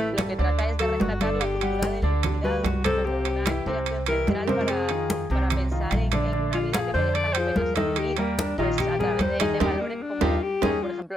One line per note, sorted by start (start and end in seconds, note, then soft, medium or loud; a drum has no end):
0.00 0.33 A1 medium
0.00 0.11 E3 medium
0.00 0.10 A3 medium
0.00 0.11 E4 medium
0.00 0.12 E5 medium
0.18 0.35 G3 medium
0.18 0.35 G4 medium
0.18 0.36 A4 medium
0.18 high conga medium
0.18 high timbale medium
0.38 0.97 D2 medium
0.38 0.72 D3 medium
0.38 0.73 D4 medium
0.38 0.73 D5 medium
0.59 high conga soft
0.59 high timbale medium
0.79 1.14 F#3 medium
0.79 1.14 F#4 medium
0.79 1.03 A4 medium
0.79 1.14 A4 medium
0.79 high conga soft
0.79 high timbale medium
1.00 1.97 G1 medium
1.00 1.23 F#4 medium
1.00 high conga medium
1.00 low timbale medium
1.21 1.54 D3 medium
1.21 1.55 D4 medium
1.21 1.43 A4 loud
1.21 1.55 D5 medium
1.21 high conga medium
1.21 high timbale medium
1.41 2.03 G4 medium
1.41 high conga soft
1.41 high timbale medium
1.61 1.96 G3 medium
1.61 1.96 G4 medium
1.61 1.96 F#5 medium
1.61 high conga soft
1.61 high timbale medium
1.83 high conga medium
2.02 2.60 D2 medium
2.02 2.36 D3 medium
2.02 2.37 D4 medium
2.02 2.37 D5 medium
2.02 high conga soft
2.23 high conga soft
2.23 low conga medium
2.23 high timbale medium
2.44 2.77 G3 medium
2.44 2.77 F#4 medium
2.44 2.77 G4 medium
2.44 2.66 B4 loud
2.44 high conga soft
2.64 3.60 C2 medium
2.64 2.84 F#4 medium
2.64 high conga medium
2.64 high timbale medium
2.64 low timbale medium
2.84 3.01 C3 medium
2.84 3.02 C4 medium
2.84 3.07 A4 loud
2.84 3.02 C5 medium
2.84 high conga medium
2.84 high timbale medium
3.05 3.39 C3 medium
3.05 3.39 C4 medium
3.05 3.67 G4 medium
3.05 3.39 C5 medium
3.05 high conga soft
3.25 high conga soft
3.25 high timbale medium
3.46 3.63 E3 medium
3.46 3.63 E4 medium
3.46 3.64 G4 medium
3.46 high conga medium
3.46 high timbale medium
3.66 4.24 C2 medium
3.66 4.00 C3 medium
3.66 4.00 C4 medium
3.66 4.01 C5 medium
3.86 high conga soft
3.86 high timbale medium
4.06 4.41 E3 medium
4.06 4.41 E4 medium
4.06 4.42 G4 medium
4.06 4.31 A#4 loud
4.06 high conga soft
4.06 high timbale medium
4.27 5.24 F2 medium
4.27 4.51 G4 medium
4.27 high conga medium
4.27 low timbale medium
4.48 4.82 C3 medium
4.48 4.82 C4 medium
4.48 4.72 A#4 medium
4.48 4.82 C5 medium
4.48 high conga medium
4.48 high timbale medium
4.61 low timbale medium
4.68 5.31 G#4 medium
4.68 high conga soft
4.68 high timbale medium
4.89 5.23 D#3 medium
4.89 5.23 D#4 medium
4.89 5.23 F4 medium
4.89 high conga soft
4.89 high timbale medium
5.10 high conga medium
5.30 5.88 C2 medium
5.30 5.64 C3 medium
5.30 5.65 C4 medium
5.30 5.65 C5 medium
5.30 high conga soft
5.50 high conga soft
5.50 low conga medium
5.50 high timbale medium
5.71 6.05 D#3 medium
5.71 6.05 D#4 medium
5.71 6.05 F4 medium
5.71 high conga soft
5.91 6.88 A#1 medium
5.91 high conga medium
5.91 high timbale medium
6.12 6.29 D3 medium
6.12 6.29 D4 medium
6.12 6.30 D5 medium
6.12 high conga medium
6.12 high timbale medium
6.32 6.66 D3 medium
6.32 6.66 D4 medium
6.32 6.66 D5 medium
6.32 high conga soft
6.53 6.75 F4 medium
6.53 high conga soft
6.53 high timbale medium
6.74 6.91 F3 medium
6.74 6.91 F4 medium
6.74 6.93 G#4 medium
6.74 6.91 G#4 medium
6.74 high conga medium
6.74 high timbale medium
6.94 7.52 F2 medium
6.94 7.28 D3 medium
6.94 7.28 D4 medium
6.94 7.16 C5 loud
6.94 7.28 D5 medium
7.14 7.35 D5 loud
7.14 high conga soft
7.14 high timbale medium
7.33 7.70 F3 medium
7.33 7.70 F4 medium
7.33 7.58 C5 loud
7.33 high conga soft
7.33 high timbale medium
7.38 7.70 G#4 medium
7.56 8.52 D#2 medium
7.56 7.75 A#4 loud
7.56 high conga medium
7.76 8.10 D#3 medium
7.76 8.10 D#4 medium
7.76 7.99 A4 medium
7.76 8.10 D#5 medium
7.76 high conga medium
7.76 high timbale medium
7.96 8.17 G4 medium
7.96 high conga soft
7.96 high timbale medium
8.17 8.51 G3 medium
8.17 8.41 A#3 medium
8.17 8.51 G4 medium
8.17 8.51 A#4 medium
8.17 high conga soft
8.17 high timbale medium
8.39 8.58 D4 medium
8.39 high conga loud
8.58 9.15 A#1 medium
8.58 8.92 D#3 medium
8.58 8.92 D#4 medium
8.58 8.81 F4 medium
8.58 8.92 D#5 medium
8.58 high conga soft
8.78 8.99 G4 loud
8.78 high conga soft
8.78 low conga medium
8.78 high timbale medium
8.99 9.32 G3 medium
8.99 9.33 G4 medium
8.99 9.23 G#4 medium
8.99 9.33 A#4 medium
8.99 high conga soft
8.99 low conga medium
9.19 9.57 D#2 medium
9.19 9.39 C5 loud
9.19 high conga medium
9.19 high timbale medium
9.40 9.57 D#3 medium
9.40 9.57 D#4 medium
9.40 9.63 G#4 loud
9.40 9.57 D#5 medium
9.40 high conga medium
9.40 high timbale loud
9.60 9.76 D#2 loud
9.60 9.73 D4 medium
9.60 9.73 D#4 loud
9.60 9.73 G4 loud
9.60 9.83 G4 medium
9.60 high conga loud
9.60 high timbale loud
9.81 10.04 A#3 medium
10.02 10.25 D4 medium
10.21 10.37 D#2 medium
10.21 10.35 D4 loud
10.21 10.35 D#4 loud
10.21 10.44 F4 loud
10.21 10.34 G4 loud
10.21 high conga loud
10.21 high timbale loud
10.43 10.63 G4 medium
10.62 10.78 D#2 loud
10.62 10.75 C#4 medium
10.62 10.75 D#4 loud
10.62 10.75 G4 loud
10.62 10.85 G#4 loud
10.62 high conga loud
10.62 high timbale loud
10.83 11.02 F4 medium